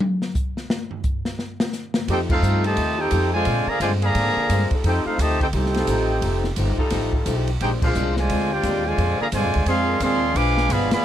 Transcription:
0.00 high tom
0.22 snare
0.35 kick, hi-hat pedal
0.57 snare
0.70 snare
0.91 floor tom
1.04 kick, hi-hat pedal
1.25 snare
1.39 snare
1.60 snare
1.73 snare, hi-hat pedal
1.94 snare
2.07 F2 F3 A3 C4 D#4 G4 A4 C5 G5, ride
2.30 A3 C4 D#4 F4 A4 C5 F5, kick, crash
2.42 G2 F3 A3 D#4 G4, hi-hat pedal
2.64 C3 D#3 G3 A3 D#4 F4 G4 A4 C5 D#5 A5, ride
2.76 D#2 F3 A3 D#4 G4, ride
2.98 G3 C4 D#4 F4 G4 A4 C5 G5
3.11 F2 F3 A3 D#4 G4, hi-hat pedal, ride
3.33 D3 F3 G#3 F4 C5 D5 G#5
3.45 A#2 G#3 C4 D4, ride
3.67 D3 F3 A#3 G#4 D5 F5 A#5, muted upright bass stroke
3.80 G2 A#2 D3 F3 G#3 C4 D4 F4 C5 D5 G#5, hi-hat pedal, ride
4.01 D3 F3 A#3 G#4 D5 F5 A#5, ride
4.15 G#2 A#2 G#3 C4 D4, ride
4.36 muted upright bass stroke
4.49 G2 A#2 G#3 C4 D4, hi-hat pedal, ride
4.71 G3 D#4 F4 A4, muted upright bass stroke, kick, ride
4.84 F2 F3 A3 C4 D#4 G4 A4 C5 G5, ride
4.88 G4
5.05 A3 C4 D#4 F4 A4 C5 F5, muted upright bass stroke
5.18 D2 C3 D#3 F3 A3 D#4 G4 C5 D#5 A5, hi-hat pedal, ride
5.40 C4 D#4 G4 A4 C5 G5, kick, ride
5.53 C2 F3 A3 C4 D#4 G4 A4 C5 G5, ride
5.66 snare
5.74 G3 D#4 F4 A4, snare, ride
5.87 A1 F3 A3 D#4 G4, hi-hat pedal, ride
6.21 F1 F3 A3 D#4, ride
6.26 G4
6.44 snare
6.56 G1 F3 A3 D#4 G4, hi-hat pedal, ride
6.77 G3 D#4 F4 A4, muted upright bass stroke, kick
6.90 A1 F3 A3 D#4 G4, snare, ride
7.12 G3 D#4 F4 A4, kick
7.26 B1 F3 A3 D#4 G4, hi-hat pedal, ride
7.47 ride
7.60 A#1 A#2 G#3 C4 D4 D#4 G4 G#4 C5 G5, ride
7.81 G#3 C4 D4 F4 G#4 A#4 C5 F5, kick, crash
7.95 C2 A#2 G#3 C4 D4, hi-hat pedal
8.17 D3 F3 G#3 F4 C5 D5 G#5, snare
8.29 D2 A#2 G#3 C4 D4, ride
8.51 G#3 D4 F4 G4 C5 D5 G5
8.63 D#2 A#2 G#3 C4 D4, hi-hat pedal, ride
8.85 D3 F3 G#3 F4 C5 D5 G#5
8.97 F2 A#2 G#3 C4 D4, ride
9.19 D3 F3 A#3 G#4 D5 F5 A#5, muted upright bass stroke
9.32 G2 A#2 D3 F3 G#3 C4 D4 F4 C5 D5 G#5, hi-hat pedal, ride
9.44 F2
9.54 D2, ride
9.66 F2 A#2 F3 G#3 C4 D4 G#4 D5 F5 C6, ride
9.87 G#3 C4 D4 A#4
10.00 D#2 A#2 F3 G#3 C4 D4 G#4 D5 F5 C6, hi-hat pedal, ride
10.34 B1 B2 F3 G#3 D4 B4 F5 G#5 D6, ride
10.57 snare
10.69 G1 B2 F3 G#3 B3 D4 G#4 D5 F5 B5, hi-hat pedal, ride
10.91 F3 G#3 B3 G#4 D5 F5 B5, muted upright bass stroke, snare, ride

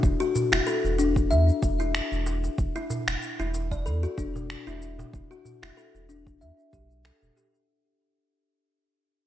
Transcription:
Already playing: E4
0.03 E1, kick, cabasa
0.20 F#4, darbuka ka, cabasa
0.35 darbuka dum, cabasa
0.52 E1 E4, finger snap, cabasa
0.67 A4, cabasa
0.84 E1, darbuka tek, cabasa
0.98 D4, darbuka ka, darbuka tek, cabasa
1.16 kick, cabasa
1.31 E2 E5, cabasa
1.49 cabasa
1.63 E1, kick, darbuka ka, cabasa
1.80 E4, cabasa
1.95 finger snap, cabasa
2.12 E1, cabasa
2.26 darbuka tek, cabasa
2.44 darbuka ka, cabasa
2.58 E1, kick, cabasa
2.76 E4, cabasa
2.90 darbuka dum, cabasa
3.08 E1, finger snap, cabasa
3.22 cabasa
3.39 E1 E4, darbuka tek, cabasa
3.54 darbuka tek, cabasa
3.71 D5, kick, cabasa
3.86 E2 A4, cabasa
4.03 F#4, cabasa
4.17 E1 D4, kick, darbuka tek, cabasa
4.36 darbuka ka, darbuka dum, cabasa
4.50 finger snap, cabasa
4.67 E1 E4, cabasa
4.82 cabasa
4.99 darbuka ka, darbuka tek, darbuka dum, cabasa
5.13 E1, kick, cabasa
5.31 F#4, darbuka ka, cabasa
5.45 darbuka dum, cabasa
5.63 E1 E4, finger snap, cabasa
5.77 A4, cabasa
5.95 E1, darbuka tek, cabasa
6.09 D4, darbuka ka, darbuka tek, cabasa
6.27 kick, cabasa
6.41 E2 E5, cabasa
6.59 cabasa
6.73 B1 G4, kick, darbuka ka, cabasa
6.91 cabasa
7.05 A4, finger snap, cabasa
7.22 E1, darbuka dum, cabasa
7.37 G4, darbuka tek, cabasa
7.54 darbuka ka, cabasa

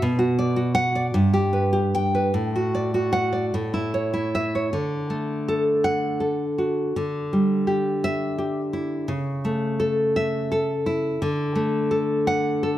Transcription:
0.02 B2
0.19 F#4
0.39 D5
0.56 F#4
0.75 F#5
0.95 D5
1.14 G2
1.34 G4
1.53 B4
1.73 G4
1.95 G5
2.15 B4
2.34 A2
2.56 F#4
2.75 D5
2.94 F#4
3.13 F#5
3.33 D5
3.54 A2
3.74 E4
3.94 C#5
4.14 E4
4.35 E5
4.55 C#5
4.73 D3
5.10 A3
5.48 A4
5.84 F#5
6.20 A4
6.58 F#4
6.96 D3
7.33 G3
7.67 G4
8.04 E5
8.38 G4
8.73 E4
9.08 C#3
9.45 A3
9.80 A4
10.16 E5
10.52 A4
10.86 E4
11.22 D3
11.55 A3
11.91 A4
12.27 F#5
12.63 A4

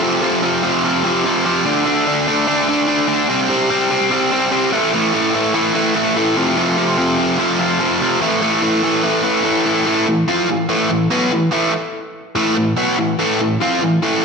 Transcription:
Already playing: A3
0.02 F2 C3 F3
0.22 F2 C3 F3
0.42 F2 C3 F3
0.63 F2 C3 F3
0.84 F2 C3 F3
1.04 F2 C3 F3
1.25 F2 C3 F3
1.46 F2 C3 F3
1.65 D3 A3 D4
1.86 D3 A3 D4
2.07 D3 A3 D4
2.27 D3 A3 D4
2.47 D3 A3 D4
2.68 D3 A3 D4
2.88 D3 A3 D4
3.08 D3 A3 D4
3.29 C3 G3 C4
3.49 C3 G3 C4
3.70 C3 G3 C4
3.91 C3 G3 C4
4.11 C3 G3 C4
4.32 C3 G3 C4
4.52 C3 G3 C4
4.72 A2 E3 A3
4.93 A2 E3 A3
5.14 A2 E3 A3
5.34 A2 E3 A3
5.54 A2 E3 A3
5.75 A2 E3 A3
5.95 A2 E3 A3
6.16 A2 E3 A3
6.36 F2 C3 F3
6.57 F2 C3 F3
6.77 F2 C3 F3
6.97 F2 C3 F3
7.18 F2 C3 F3
7.39 F2 C3 F3
7.59 F2 C3 F3
7.80 F2 C3 F3
8.01 F2 C3 F3
8.21 A2 E3 A3
8.42 A2 E3 A3
8.62 A2 E3 A3
8.83 A2 E3 A3
9.03 A2 E3 A3
9.23 A2 E3 A3
9.44 A2 E3 A3
9.65 A2 E3 A3
9.86 A2 E3 A3
10.07 A2 E3
10.28 F3 C4 F4
10.49 A2 E3
10.69 A2 E3 A3
10.90 A2 E3
11.11 B2 F#3 B3
11.32 A2 E3
11.52 A2 E3 A3
12.35 A2 E3 A3
12.56 A2 E3
12.77 B2 F#3 B3
12.98 A2 E3
13.19 A2 E3 A3
13.40 A2 E3
13.60 F3 C4 F4
13.82 A2 E3
14.02 A2 E3 A3

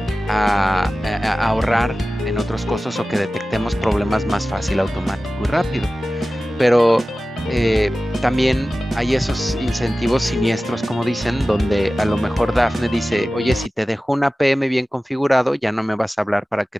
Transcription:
0.08 G#1 G#2 D#3 C4 D#4 G4, kick, closed hi-hat
0.27 D#4 A#4, closed hi-hat
0.46 D#5, snare, closed hi-hat
0.55 C5
0.66 D#3 C4, closed hi-hat
0.75 A#4
0.85 D#2 D#4 C5, kick, snare, closed hi-hat
1.03 G#1 D#3 G4 D5, kick, closed hi-hat
1.13 D#5
1.22 D#4, snare, closed hi-hat
1.32 C5
1.42 G4 D5, closed hi-hat
1.60 G2 G#2 D#5, kick, snare, closed hi-hat
1.71 A#4
1.80 G#1 G#2, kick, closed hi-hat
1.90 F5
2.00 A#1 A#2 G#3 F4, kick, closed hi-hat
2.19 D4 G#4, closed hi-hat
2.38 D5, snare, closed hi-hat
2.48 A#4
2.58 F3 G#3, closed hi-hat
2.68 G#4
2.76 D4 A#4, snare, closed hi-hat
2.96 F2 G#4 C5, closed hi-hat
3.05 D5
3.15 D4, snare, closed hi-hat
3.25 A#4
3.34 G#4 C5, closed hi-hat
3.53 A#1 A#2 G#3 D5, closed hi-hat
3.63 A#4
3.72 F2 D4, kick, closed hi-hat
3.82 F5
3.91 C2 C3 A#3 G4, kick, closed hi-hat
4.11 D4 A#4, snare, closed hi-hat
4.29 D#5, snare, closed hi-hat
4.39 C5
4.49 D#3 G#3, closed hi-hat
4.57 A#3 A#4
4.68 G2 D4 C5, kick, closed hi-hat
4.86 C2 G2 D#4 D5, kick, closed hi-hat
4.96 D#5
5.07 D4, snare, closed hi-hat
5.15 C5
5.25 F4 D5, closed hi-hat
5.44 C3 G#3 D#5, kick, closed hi-hat
5.53 A#3 A#4
5.64 C2 D4, kick, closed hi-hat
5.73 F5
5.82 D#2 A#3 G4, kick, closed hi-hat
6.03 D4 A#4, snare, closed hi-hat
6.21 D#5, snare, closed hi-hat
6.31 C5
6.40 D#3 A#3, closed hi-hat
6.50 A#4
6.59 D4 C5, closed hi-hat
6.78 A#2 G4 D5, closed hi-hat
6.89 D#5
6.99 D4, snare, closed hi-hat
7.08 C5
7.17 G4 D5, snare, closed hi-hat
7.37 D#2 F2 D#5, closed hi-hat
7.46 A#4
7.56 A#1 G2, kick, closed hi-hat
7.64 F5
7.74 G#1 G#2 C4 G4, kick, closed hi-hat
7.95 D#4 A#4, closed hi-hat
8.14 D#5, snare, closed hi-hat
8.24 C5
8.33 D#3 C4, closed hi-hat
8.42 A#4
8.52 D#2 D#4 C5, kick, closed hi-hat
8.71 G#1 D#3 G4 D5, kick, snare, closed hi-hat
8.81 D#5
8.91 D#4, snare, closed hi-hat
9.01 C5
9.10 G4 D5, closed hi-hat
9.29 G#2 C4 D#5, kick, closed hi-hat
9.39 A#4
9.49 G#1 D#4, kick, snare, closed hi-hat
9.57 F5
9.67 A#1 A#2 F3 G#3 D4 F4, kick, closed hi-hat
9.71 G#4
9.86 D4 G#4, closed hi-hat
10.06 D5, snare, closed hi-hat
10.16 A#4
10.24 F3 G#3, closed hi-hat
10.35 G#4
10.44 D4 A#4, snare, closed hi-hat
10.63 F2 G#4 C5, snare, closed hi-hat
10.73 D5
10.83 D4, snare, closed hi-hat
10.92 A#4
11.02 G#4 C5, closed hi-hat
11.20 A#1 A#2 G#3 D5, snare, closed hi-hat
11.30 A#4
11.40 F2 D4, kick, snare, closed hi-hat
11.50 F5
11.59 D#2 A#3 G4, kick, closed hi-hat
11.79 D4 A#4, closed hi-hat
11.98 D#5, snare, closed hi-hat
12.09 C5
12.16 D#3 A#3, closed hi-hat
12.27 A#4
12.36 A#1 D4 C5, kick, closed hi-hat
12.55 D#2 A#2 G4 D5, kick, closed hi-hat
12.66 D#5
12.75 D4, snare, closed hi-hat
12.85 C5
12.94 F4 D5, closed hi-hat
13.12 F2 D#5
13.22 A#4
13.31 G2
13.41 F5
13.50 G#1 G#2 D#3 G#3 C4 D#4 C5, kick, crash
13.60 A#4

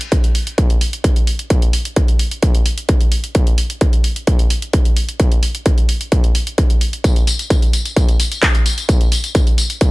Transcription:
0.01 closed hi-hat
0.12 kick, closed hi-hat
0.24 closed hi-hat
0.35 open hi-hat
0.47 closed hi-hat
0.58 kick, closed hi-hat
0.70 closed hi-hat
0.81 open hi-hat
0.93 closed hi-hat
1.04 kick, closed hi-hat
1.16 closed hi-hat
1.27 open hi-hat
1.39 closed hi-hat
1.50 kick, closed hi-hat
1.62 closed hi-hat
1.73 open hi-hat
1.85 closed hi-hat
1.96 kick, closed hi-hat
2.08 closed hi-hat
2.19 open hi-hat
2.31 closed hi-hat
2.43 kick, closed hi-hat
2.55 closed hi-hat
2.66 open hi-hat
2.78 closed hi-hat
2.89 kick, closed hi-hat
3.01 closed hi-hat
3.12 open hi-hat
3.24 closed hi-hat
3.35 kick, closed hi-hat
3.47 closed hi-hat
3.58 open hi-hat
3.70 closed hi-hat
3.81 kick, closed hi-hat
3.93 closed hi-hat
4.04 open hi-hat
4.16 closed hi-hat
4.27 kick, closed hi-hat
4.39 closed hi-hat
4.50 open hi-hat
4.62 closed hi-hat
4.73 kick, closed hi-hat
4.85 closed hi-hat
4.97 open hi-hat
5.09 closed hi-hat
5.20 kick, closed hi-hat
5.32 closed hi-hat
5.43 open hi-hat
5.55 closed hi-hat
5.66 kick, closed hi-hat
5.78 closed hi-hat
5.89 open hi-hat
6.01 closed hi-hat
6.12 kick, closed hi-hat
6.24 closed hi-hat
6.35 open hi-hat
6.47 closed hi-hat
6.58 kick, closed hi-hat
6.70 closed hi-hat
6.81 open hi-hat
6.93 closed hi-hat
7.04 kick, closed hi-hat, tambourine
7.16 closed hi-hat, tambourine
7.27 open hi-hat, tambourine
7.39 closed hi-hat, tambourine
7.50 kick, closed hi-hat, tambourine
7.62 closed hi-hat, tambourine
7.73 open hi-hat, tambourine
7.85 closed hi-hat, tambourine
7.96 kick, closed hi-hat, tambourine
8.09 closed hi-hat, tambourine
8.20 open hi-hat, tambourine
8.32 closed hi-hat, tambourine
8.43 kick, clap, closed hi-hat, tambourine
8.55 closed hi-hat, tambourine
8.66 open hi-hat, tambourine
8.78 closed hi-hat, tambourine
8.89 kick, closed hi-hat, tambourine
9.01 closed hi-hat, tambourine
9.12 open hi-hat, tambourine
9.24 closed hi-hat, tambourine
9.35 kick, closed hi-hat, tambourine
9.47 closed hi-hat, tambourine
9.58 open hi-hat, tambourine
9.70 closed hi-hat, tambourine
9.81 kick, closed hi-hat, tambourine

